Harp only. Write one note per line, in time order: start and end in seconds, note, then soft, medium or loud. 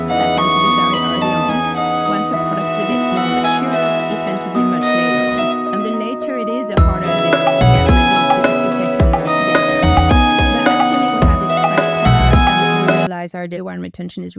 0.00 0.66 B3 medium
0.00 1.82 G#4 medium
0.00 2.60 B4 medium
0.10 2.32 E3 medium
0.10 1.21 D#5 medium
0.39 0.93 D#4 medium
0.66 2.88 B3 medium
0.94 1.49 D#4 medium
1.21 1.77 D#5 medium
1.49 2.05 D#4 medium
1.77 2.39 D#5 medium
2.05 3.50 D#4 medium
2.33 4.60 E3 medium
2.33 3.43 E5 medium
2.61 3.16 B4 medium
2.88 4.55 B3 medium
3.16 3.71 B4 soft
3.44 3.99 E5 medium
3.72 4.27 B4 medium
3.99 4.62 E5 medium
4.27 7.75 B4 medium
4.55 7.88 B3 medium
4.55 5.66 D#5 medium
4.83 5.38 D#4 medium
5.11 7.54 F#4 medium
5.38 5.93 D#4 medium
5.66 6.21 D#5 medium
5.93 6.49 D#4 medium
6.21 8.00 D#5 medium
6.49 9.05 D#4 medium
6.77 8.98 E3 medium
7.05 7.60 G#4 medium
7.33 8.16 C#5 medium
7.61 8.43 G#4 medium
7.88 10.10 B3 medium
8.16 8.71 C#5 medium
8.44 10.71 G#4 medium
8.71 9.54 C#5 medium
8.99 11.22 E3 medium
9.27 9.82 D#4 medium
9.55 10.38 C#5 medium
9.82 10.66 D#4 medium
10.10 12.33 B3 medium
10.38 10.94 C#5 medium
10.66 13.07 D#4 medium
10.94 12.85 C#5 medium
11.22 13.07 E3 medium
11.49 12.04 B4 medium
11.77 12.61 G#4 medium
12.05 12.89 B4 medium
12.33 13.07 B3 medium
12.61 13.07 G#4 medium
12.89 13.07 B4 medium